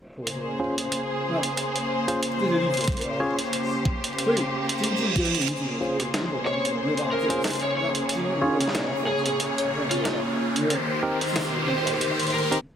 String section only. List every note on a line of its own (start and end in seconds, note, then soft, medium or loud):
0.26 5.44 C#3 medium
0.26 5.44 A#3 medium
0.26 2.85 G#4 medium
0.26 5.44 C5 medium
2.88 5.46 G4 medium
5.49 10.66 C#3 medium
5.49 12.61 A#3 medium
5.49 10.66 G#4 medium
5.49 8.07 C5 medium
8.09 10.68 C#5 medium
10.70 12.61 D#3 medium
10.70 12.61 G4 medium
10.70 12.61 C5 medium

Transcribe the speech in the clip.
或者说台湾。那这些例子我们又要解释，所以经济跟民主的这个因果关系我没有办法证实。那今天如果你想要否认它，好像也没有办法，因为事实的例子还是摆在那边。